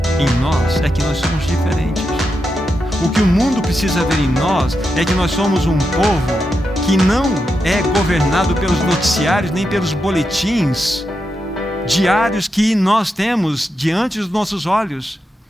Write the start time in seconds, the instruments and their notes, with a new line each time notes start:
Already playing: analog synth bass E2, ambient pad G3 C#4 E4
0.04 grand piano E3 E4 G4 B4 E5, open hi-hat
0.16 analog synth bass B1
0.28 kick, clap
0.40 analog synth bass E2
0.52 grand piano E3 E4 G4 B4 F#5, kick, open hi-hat, cowbell
0.64 grand piano E3 E4 G4 B4 E5
0.76 analog synth bass E2, kick
1.00 analog synth bass B1, grand piano E3 E4 G4 B4 E5, open hi-hat
1.24 kick, clap
1.36 analog synth bass E2
1.48 grand piano D3 D4 F#4 A4 D5, open hi-hat
1.72 analog synth bass D2, ambient pad F#3 A3 D4, synth arpeggio sound F#4, kick, closed hi-hat, cowbell
1.84 synth arpeggio sound A3
1.96 grand piano D3 D4 F#4 A4 D5, synth arpeggio sound A3, open hi-hat
2.08 analog synth bass A1, synth arpeggio sound F#4, closed hi-hat
2.20 synth arpeggio sound A3, kick, clap, closed hi-hat
2.32 analog synth bass D2, synth arpeggio sound A3, closed hi-hat
2.44 grand piano D3 D4 F#4 A4 E5, synth arpeggio sound A4, open hi-hat, cowbell
2.56 grand piano D3 D4 F#4 A4 D5, synth arpeggio sound A3, closed hi-hat
2.68 analog synth bass D2, synth arpeggio sound A3, kick, closed hi-hat
2.80 synth arpeggio sound F#4
2.92 analog synth bass D2, grand piano D3 D4 F#4 A4 D5, synth arpeggio sound A3, open hi-hat
3.04 synth arpeggio sound A3, closed hi-hat
3.16 synth arpeggio sound F#4, kick, clap, closed hi-hat
3.28 analog synth bass D2, synth arpeggio sound A3
3.40 grand piano D3 D4 F#4 A4 D5, synth arpeggio sound A3, open hi-hat
3.52 synth arpeggio sound A3, closed hi-hat
3.64 analog synth bass D2, synth arpeggio sound A4, kick, closed hi-hat, cowbell
3.76 synth arpeggio sound D4
3.88 grand piano D3 D4 F#4 A4 D5, synth arpeggio sound D4, open hi-hat
4.00 analog synth bass A1, synth arpeggio sound B4, closed hi-hat
4.12 synth arpeggio sound D4, kick, clap, closed hi-hat
4.24 analog synth bass D2, synth arpeggio sound D4, closed hi-hat
4.36 grand piano D3 D4 F#4 A4 E5, synth arpeggio sound C#5, open hi-hat, cowbell
4.48 grand piano D3 D4 F#4 A4 D5, synth arpeggio sound D4, closed hi-hat
4.60 analog synth bass D2, synth arpeggio sound D4, kick, closed hi-hat
4.72 synth arpeggio sound B4, closed hi-hat
4.84 analog synth bass D2, grand piano D3 D4 F#4 A4 D5, synth arpeggio sound D4, open hi-hat
4.96 synth arpeggio sound D4, closed hi-hat
5.08 synth arpeggio sound B4, kick, clap, closed hi-hat
5.20 analog synth bass D2, synth arpeggio sound D4
5.32 grand piano D3 D4 F#4 A4 D5, synth arpeggio sound D4, open hi-hat
5.44 synth arpeggio sound D4, closed hi-hat
5.56 analog synth bass D2, ambient pad B3, synth arpeggio sound A4, kick, closed hi-hat, cowbell
5.69 synth arpeggio sound D4
5.80 grand piano D3 D4 F#4 A4 D5, synth arpeggio sound D4, open hi-hat
5.92 analog synth bass A1, synth arpeggio sound B4, closed hi-hat
6.04 synth arpeggio sound D4, kick, clap, closed hi-hat
6.16 analog synth bass D2, synth arpeggio sound D4, closed hi-hat
6.28 grand piano D3 D4 F#4 A4 E5, synth arpeggio sound C#5, open hi-hat, cowbell
6.40 grand piano D3 D4 F#4 A4 D5, synth arpeggio sound D4, closed hi-hat
6.52 analog synth bass D2, synth arpeggio sound D4, kick, closed hi-hat
6.64 synth arpeggio sound B4
6.76 analog synth bass D2, grand piano D3 D4 F#4 A4 D5, synth arpeggio sound D4, open hi-hat
6.88 synth arpeggio sound D4, closed hi-hat
7.00 synth arpeggio sound B4, kick, clap, closed hi-hat
7.12 analog synth bass D2, synth arpeggio sound D4
7.24 grand piano D3 D4 F#4 A4 D5, synth arpeggio sound D4, open hi-hat
7.36 synth arpeggio sound D4, closed hi-hat
7.48 analog synth bass D2, synth arpeggio sound F#4, kick, closed hi-hat, cowbell
7.60 synth arpeggio sound A3, closed hi-hat
7.72 grand piano D3 D4 F#4 A4 D5, synth arpeggio sound A3, open hi-hat
7.84 analog synth bass A1, synth arpeggio sound F#4, closed hi-hat, high conga
7.96 synth arpeggio sound A3, kick, clap, closed hi-hat
8.08 analog synth bass D2, synth arpeggio sound A3, closed hi-hat
8.20 grand piano D3 D4 F#4 A4 E5, synth arpeggio sound A4, kick, open hi-hat, cowbell
8.32 grand piano D3 D4 F#4 A4 D5, synth arpeggio sound A3, closed hi-hat
8.44 analog synth bass D2, synth arpeggio sound A3, kick, closed hi-hat
8.56 synth arpeggio sound B4, closed hi-hat
8.68 analog synth bass D2, grand piano D3 D4 F#4 A4 B4, synth arpeggio sound A3, open hi-hat, high tom
8.80 grand piano D3 D4 F#4 A4 F#5, synth arpeggio sound A3, closed hi-hat, high tom
8.92 synth arpeggio sound C#5, clap, closed hi-hat, mid tom
9.04 analog synth bass D2, synth arpeggio sound A3, closed hi-hat, mid tom
9.16 grand piano G3 E4 G4 B4 E5, synth arpeggio sound A3, open hi-hat
9.28 synth arpeggio sound A3, closed hi-hat, mid tom
9.40 analog synth bass G1, ambient pad G3 D4 E4 A4 B4, crash, sub drop
9.64 grand piano G3 E4 G4 B4 D5
10.12 grand piano G3 E4 G4 B4 E5
10.24 grand piano G3 E4 G4 B4 D5
10.60 grand piano G3 E4 G4 B4 D5
11.08 grand piano G3 E4 G4 B4 D5
11.56 grand piano G3 E4 G4 B4 D5
12.04 grand piano G3 E4 G4 B4 E5
12.16 grand piano G3 E4 G4 B4 D5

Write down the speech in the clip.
em nós é que nós somos diferentes. O que o mundo precisa ver em nós é que nós somos um povo que não é governado pelos noticiários nem pelos boletins diários que nós temos diante dos nossos olhos.